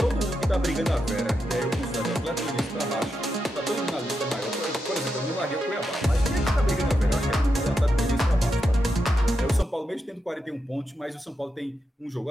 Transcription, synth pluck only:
0.11 0.13 G#3 medium
0.22 0.24 G#4 medium
0.32 0.35 C#5 loud
0.43 0.50 C#4 medium
0.54 0.58 C#4 loud
0.65 0.67 C#4 medium
0.75 0.78 G#3 medium
0.86 0.89 F4 medium
0.97 1.00 A#4 loud
1.08 1.14 A#3 medium
1.18 1.23 A#3 loud
1.40 1.43 F3 medium
1.51 1.54 F4 medium
1.62 1.64 A#4 loud
1.72 1.79 A#3 medium
1.83 1.88 A#3 loud
1.94 1.97 A#3 medium
2.05 2.08 F3 medium
2.16 2.18 F4 medium
2.26 2.29 A#4 loud
2.37 2.44 A#3 medium
2.48 2.52 A#3 loud
2.59 2.62 C#4 medium
2.70 2.72 G#3 medium
2.80 2.83 G#4 medium
2.91 2.94 C#5 loud
3.02 3.09 C#4 medium
3.13 3.17 C#4 loud
3.24 3.26 C#4 medium
3.34 3.37 G#3 medium
3.45 3.48 G#4 medium
3.56 3.59 C#5 loud
3.67 3.73 C#4 medium
3.78 3.82 C#4 loud
3.88 3.91 C#4 medium
3.99 4.02 G#3 medium
4.10 4.13 G#4 medium
4.21 4.23 C#5 loud
4.32 4.38 G#3 medium
4.42 4.47 G#3 loud
4.53 4.56 G#3 medium
4.64 4.67 D#3 medium
4.75 4.77 D#4 medium
4.85 4.88 G#4 loud
4.96 5.03 G#3 medium
5.07 5.12 G#3 loud
5.18 5.21 G#3 medium
5.29 5.31 D#3 medium
5.40 5.42 C4 medium
5.50 5.55 C#4 medium
5.61 5.66 G#4 loud
5.72 5.76 G#3 medium
5.83 5.87 G#3 medium
5.94 5.98 D#3 medium
6.04 6.11 C#4 medium
6.15 6.19 C#4 loud
6.26 6.29 C#4 medium
6.37 6.39 G#3 medium
6.48 6.50 G#4 medium
6.58 6.61 C#5 loud
6.69 6.76 C#4 medium
6.80 6.84 C#4 loud
6.91 6.93 C#4 medium
7.01 7.04 G#3 medium
7.12 7.15 G#4 medium
7.23 7.26 C#5 loud
7.34 7.40 C#4 medium
7.45 7.49 C#4 loud
7.55 7.58 C#4 medium
7.66 7.69 G#3 medium
7.77 7.80 F4 medium
7.88 7.90 A#4 loud
7.99 8.05 A#3 medium
8.09 8.14 A#3 loud
8.20 8.23 A#3 medium
8.31 8.34 F3 medium
8.42 8.44 F4 medium
8.53 8.55 A#4 loud
8.63 8.70 A#3 medium
8.74 8.78 A#3 loud
8.85 8.87 A#3 medium
8.96 8.98 F3 medium
9.06 9.09 F4 medium
9.17 9.20 A#4 loud
9.28 9.35 A#3 medium
9.39 9.43 A#3 loud
9.50 9.52 C#4 medium

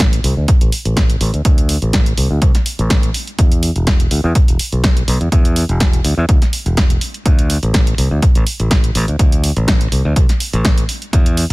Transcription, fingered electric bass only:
0.00 0.19 A1 medium
0.24 0.33 C2 medium
0.37 0.45 D2 medium
0.48 muted fingered electric bass stroke soft
0.61 0.69 A1 medium
0.85 1.15 A1 medium
1.21 1.30 A1 loud
1.34 1.42 D2 medium
1.45 1.76 D2 medium
1.82 2.12 A1 medium
2.18 2.27 C2 medium
2.31 2.38 D2 loud
2.79 3.09 A1 medium
3.39 3.69 E2 medium
3.76 4.06 E1 loud
4.11 4.20 D2 medium
4.24 4.32 E2 loud
4.48 4.56 E1 loud
4.72 5.02 B1 medium
5.08 5.17 B1 medium
5.21 5.29 E2 medium
5.32 5.63 E2 medium
5.69 5.99 E1 loud
6.04 6.14 D2 medium
6.17 6.25 E2 medium
6.66 6.96 E1 medium
7.26 7.56 D2 medium
7.63 7.93 A1 loud
7.98 8.07 C2 medium
8.11 8.19 D2 medium
8.36 8.43 A1 loud
8.60 8.90 A1 medium
8.95 9.04 A1 loud
9.08 9.16 D2 medium
9.57 9.86 A1 loud
9.92 10.01 C2 medium
10.05 10.13 D2 loud
10.53 10.83 A1 medium
11.13 11.44 E2 loud

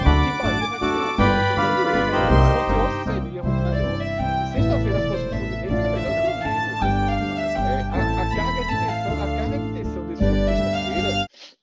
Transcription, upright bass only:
0.01 0.05 C#2 medium
0.06 0.21 D2 loud
0.43 0.59 A1 medium
0.82 0.97 D2 medium
1.18 1.34 G1 medium
1.56 1.71 D2 soft
1.93 2.09 G1 medium
2.17 2.20 A1 soft
2.21 2.24 A#1 medium
2.21 2.29 B1 medium
2.30 2.46 C2 medium
2.67 2.83 G1 soft
3.05 3.22 C2 medium
3.43 3.80 C2 medium
3.81 4.17 G1 soft
4.19 4.55 C2 soft
4.56 4.92 A1 medium
4.94 5.30 E1 soft
5.31 5.67 A1 soft
5.69 6.05 A1 medium
6.07 6.42 A1 soft
6.45 6.80 A1 soft
6.82 7.17 G1 medium
7.19 7.55 D2 soft
7.57 7.93 G1 soft
7.96 8.31 A1 medium
8.33 8.69 E1 soft
8.71 9.07 A1 soft
9.08 9.44 D2 medium
9.46 9.82 A1 soft
9.84 10.19 D2 soft
10.21 10.57 G1 medium
10.59 10.94 D2 soft
10.96 11.27 G1 soft

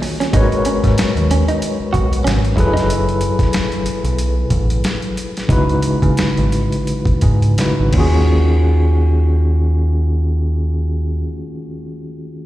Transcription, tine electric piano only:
0.00 0.29 D#3 medium
0.00 0.29 A#3 medium
0.00 0.29 F4 medium
0.00 0.30 F#4 medium
0.00 0.30 G#4 medium
0.00 0.31 C#5 medium
0.33 2.52 G#3 medium
0.33 2.53 F#4 medium
0.33 2.53 A#4 medium
0.33 2.54 B4 medium
0.33 2.54 C#5 medium
2.56 5.11 F#3 medium
2.56 5.12 E4 medium
2.56 5.12 G#4 medium
2.56 5.13 A4 medium
2.56 5.13 B4 medium
5.48 7.54 C#3 medium
5.48 7.54 G#3 medium
5.48 7.54 D#4 medium
5.48 7.55 E4 medium
5.48 7.55 F#4 medium
5.52 7.56 B4 medium
7.58 7.95 C#3 soft
7.58 7.95 G#3 soft
7.58 7.95 D#4 soft
7.58 7.95 E4 soft
7.58 7.95 F#4 soft
7.58 7.96 B4 soft
7.92 11.21 D#3 medium
7.92 11.23 A#3 medium
7.92 11.24 C#4 medium
7.97 11.25 F4 medium
7.97 11.27 F#4 medium
7.97 11.29 G#4 medium

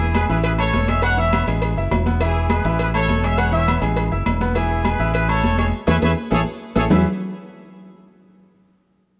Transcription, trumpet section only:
0.00 0.13 E4 medium
0.00 0.13 G#4 loud
0.15 0.22 G#4 medium
0.15 0.22 B4 medium
0.29 0.37 G#4 medium
0.29 0.36 B4 medium
0.44 0.51 G#4 medium
0.44 0.51 B4 loud
0.59 0.86 A4 medium
0.59 0.86 C#5 loud
0.88 1.03 C#5 medium
0.88 1.03 E5 loud
1.04 1.17 C#5 medium
1.04 1.17 F#5 loud
1.19 1.48 C#5 medium
1.19 1.48 E5 loud
2.22 2.49 E4 medium
2.22 2.48 G#4 medium
2.51 2.80 G#4 medium
2.51 2.78 B4 medium
2.80 2.87 G#4 medium
2.80 2.86 B4 loud
2.95 3.22 A4 medium
2.95 3.22 C#5 loud
3.24 3.38 C#5 medium
3.24 3.39 E5 loud
3.38 3.53 C#5 medium
3.38 3.53 F#5 loud
3.52 3.81 C#5 medium
3.52 3.80 E5 loud
4.57 4.84 E4 medium
4.57 4.84 G#4 medium
4.85 5.14 G#4 medium
4.85 5.13 B4 medium
5.14 5.28 G#4 medium
5.14 5.28 B4 loud
5.28 5.59 A4 medium
5.28 5.58 C#5 loud
5.59 5.67 A4 medium
5.59 5.65 C#5 medium
5.88 5.95 B4 loud
5.88 5.95 C#5 loud
5.88 5.95 E5 loud
6.03 6.10 B4 loud
6.03 6.10 C#5 loud
6.03 6.10 E5 loud
6.32 6.39 G#4 loud
6.32 6.39 A4 loud
6.32 6.39 C#5 loud
6.76 6.83 G#4 medium
6.76 6.83 A4 medium
6.76 6.84 C#5 medium
6.91 7.04 E5 medium

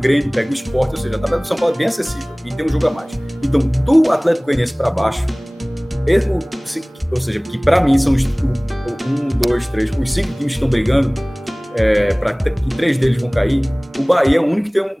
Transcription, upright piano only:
0.00 0.33 A#2 medium
0.00 1.25 D3 medium
0.00 2.49 G3 medium
0.34 0.94 A#2 medium
0.67 3.11 A#3 medium
0.96 2.80 A#2 medium
1.27 3.43 D3 medium
2.51 3.44 G3 medium
2.82 3.41 A#2 medium
3.12 3.43 A#3 medium
3.42 5.28 A#2 medium
3.74 6.20 D3 medium
4.99 7.44 F3 medium
5.29 5.90 A#2 medium
5.60 8.06 A#3 medium
5.91 7.77 A#2 medium
6.21 8.38 D3 medium
7.46 8.39 F3 medium
7.78 8.38 A#2 medium
8.07 8.38 A#3 medium
8.39 10.22 A#2 medium
8.70 11.15 D3 medium
9.92 12.39 G3 medium
10.24 10.84 A#2 medium
10.57 13.01 A#3 medium
10.86 12.70 A#2 medium
11.16 13.33 D3 medium
12.40 13.33 G3 medium
12.72 13.31 A#2 medium
13.02 13.33 A#3 medium
13.32 14.33 A#2 medium
13.64 14.33 D3 medium

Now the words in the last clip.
Grêmio, pega o Esporte, ou seja, a tabela do São Paulo é bem acessível e tem um jogo a mais. Então, do Atlético Goianiense para baixo, ou seja, que para mim são os um, dois, três, os cinco times que estão brigando, é, para que três deles vão cair, o Bahia é o único que tem, um,